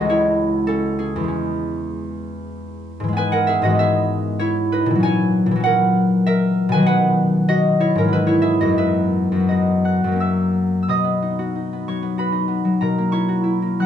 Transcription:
harp
Already playing: C#2 E3 F#4 G#4 A4 D#5
0.01 G#3 C#4
0.10 E4 C#5
0.67 C#4 A4
0.99 C#4 G#4
1.16 E2
1.20 E3 G#3
1.28 C#4
3.00 G#2 E3
3.08 G#3
3.13 B3 G#5
3.18 B4
3.32 A#4 F#5
3.47 G#4 E5
3.62 G#2 E3 F#4 D#5
3.70 G#3
3.75 B3
3.79 G#4 E5
4.39 E4 C#5
4.72 D#4 B4
4.86 A#2
4.91 E3
4.95 F#3
5.00 C#4 G#5
5.05 C#5
5.46 A#2
5.51 E3
5.56 F#3
5.60 C#4 F#5
5.65 A#4
6.26 A#4 E5
6.69 B2 G#5
6.74 D#3 F#3 B4
6.82 B3
6.86 B4 F#5
7.49 F#4 D#5
7.80 E4 C#5
7.95 G#2 C#4 A#4
8.01 E3 G#3
8.08 B3
8.13 E4 B4
8.27 E4 C#5
8.42 G#4 E5
8.61 F#2 F#4 D#5
8.65 F#3
8.69 B3
8.78 B4 E5
9.32 F#2
9.36 F#3 B3
9.49 F#4 D#5
9.85 F#5 F#6
10.04 F#2 F#3
10.12 A#3 C#4
10.20 E5 E6
10.83 E6
10.88 B2 D#5 D#6
11.04 B3
11.22 D#4
11.39 F#4
11.56 D#4
11.73 B3
11.88 F#3 C#5 C#6
12.02 B3
12.18 F#4 B4 B5
12.32 D#4
12.48 B3
12.65 F#3
12.81 B2 A#4 A#5
12.98 A#3
13.12 E4 C#5 C#6
13.29 F#4
13.44 E4
13.62 A#3
13.80 F#3 F#5 F#6

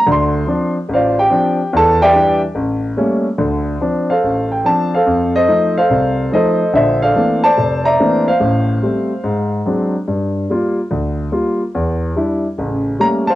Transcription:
grand piano
0.06 D2 D3
0.12 C6
0.47 F3 C4 D4
0.89 A1
0.94 F4 C5 D5 F5
1.19 G4 G5
1.30 F3 C4 D4
1.73 E2 E3 A5
1.77 A4
2.02 G4 D5 E5 G5
2.13 E3 G3 D4
2.55 A1
2.97 G3 A3 A#3 C#4
3.38 D2 D3
3.81 F3 C4 D4
4.10 A4 C5 F5
4.23 A1
4.52 G5
4.64 F3 C4 D4 A5
4.94 A4 C5 F5
5.06 F2
5.36 A4 C5 D#5
5.48 F3 A3 D#4
5.78 A4 C5 F5
5.90 C2
6.32 F3 A3 D#4 A4 C5 D#5
6.73 A#1 D3 A4 C5 E5
7.02 A4 D5 F5
7.15 E3 A3 A#3 C4 D4
7.44 C5 D5 A5
7.58 F1
7.85 D5 E5 A#5
8.00 E3 A3 A#3 C4 D4
8.28 C5 F5
8.40 A1 A2
8.82 G3 A3 C4
9.24 G#2
9.66 F#3 G#3 C4 D4
10.08 G2
10.50 G3 A#3 F4
10.91 D2
11.32 G3 A#3 F4
11.75 E2
12.16 G3 D4 E4
12.58 A1 C#3
12.99 G3 A3 A#3 C#4 A#5
13.27 C5 F5 A5

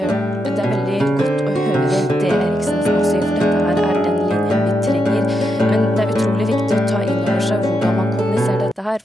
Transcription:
steel-string acoustic guitar
0.09 A2 G3
0.45 C#4
0.63 B2
1.00 C#3
1.19 D3 C4
1.55 F#4
1.74 C3
2.10 D3
2.29 E2 G#3
2.67 D4
2.85 E2 G#3
3.22 D4
3.40 E2 G#3
3.77 G#4
3.95 F#2
4.30 G#2
4.50 A2 G3
4.87 C#4
5.05 A2 G3
5.41 C#4
5.60 A2 G3
5.96 A4
6.15 A2
6.51 C#4
6.70 A2 G3
7.07 C#4
7.26 A2 G3
7.63 C#4
7.81 A2 G3
8.19 A4
8.37 B2

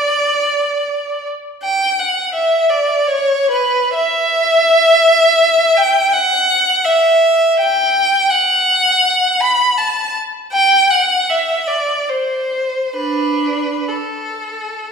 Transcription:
violin
Already playing: D5
1.63 G5
1.99 F#5
2.34 E5
2.70 D5
3.07 C#5
3.51 B4
3.94 E5
5.77 G5
6.13 F#5
6.84 E5
7.60 G5
8.30 F#5
9.40 B5
9.77 A5
10.53 G5
10.91 F#5
11.29 E5
11.67 D5
12.09 C5
12.97 D4 B4
13.88 A4

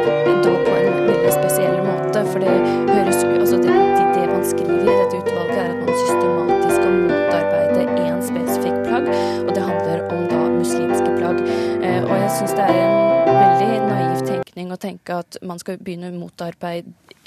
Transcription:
steel-string acoustic guitar
0.05 D3 A#4
0.26 F4
0.46 C4 A#4
0.65 D3 A#4
0.87 F4
1.06 C4 A#4
1.24 D3 F#4
1.66 C4
1.85 E3
2.25 F#3
2.46 G2 D3 B3 F4 G4
2.88 G4
3.06 G2 F4
3.48 B3
3.66 G2 G4
4.08 F4
4.27 G2
4.69 F4
4.87 G2 B4
5.26 A#4
5.48 G2 B3
5.88 B4
6.08 G2 F4
6.49 G4
6.68 G2 F4
7.09 D4
7.27 G2
7.69 B3
7.87 G2 B3
8.28 B3
8.47 G2 G4
8.87 F4
9.07 G2
9.47 G4
9.67 G2
10.09 F4
10.29 G2 B3
10.70 F4
10.89 G2 G4
11.30 F4
11.48 A2
11.88 B2
12.07 C3 E3 A#3 C4 E4
12.49 G4
12.67 C3 E4
13.09 C4
13.27 C3 G4
13.68 C4
13.88 C3
14.29 C4

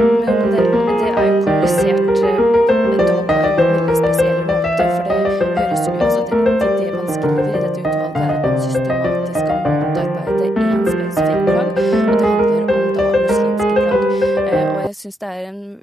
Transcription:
grand piano
Already playing: A#3 A#4
0.27 G#3 C5
0.43 G3
0.58 F3 A#4
0.73 A#3
0.87 G#4
1.03 A#4
1.17 G3 D#5
1.47 D#3 D5
1.62 F3
1.78 G3 C5
2.08 A#4
2.23 G#4
2.38 A#3 A#4
2.54 A#4
2.69 A3 C5
2.84 G3
2.99 F3 D5
3.29 D#3 D#5
3.44 D5
3.58 E3 C5
3.88 A#4
4.03 D5
4.18 C5
4.49 D5
4.64 E5
4.79 F3 F5
5.10 G3 D#5
5.25 D5
5.40 F3 C5
5.57 F5
5.71 D#3
5.87 F3
6.01 A#3 D5
6.31 A3 A#4
6.46 C5
6.61 G3 D5
6.93 F3
7.08 D#3
7.23 D3 A#4
7.38 C5
7.54 F3 D5
7.85 D#3 D#5
8.15 D3 F5
8.29 D#5
8.44 C3 D5
8.75 C5
8.90 D#5
9.04 F3 D5
9.35 D#3 D#5
9.49 F5
9.65 D3 D5
9.82 D#3
9.96 F3
10.27 G3 A#4
10.56 A3
10.71 G3
10.86 F3 C5
11.17 D#3 D#5
11.33 G3
11.47 F3 D5
11.76 G3 C5
11.93 A3
12.07 G#3 A#4
12.23 G#4
12.39 A#4
12.68 G3 C5
12.99 D5
13.14 C5
13.29 G#3 A#4
13.59 G#4
13.76 C5
13.91 G3 B4
14.21 C5
14.37 D5
14.52 D#3 C5
14.84 C3

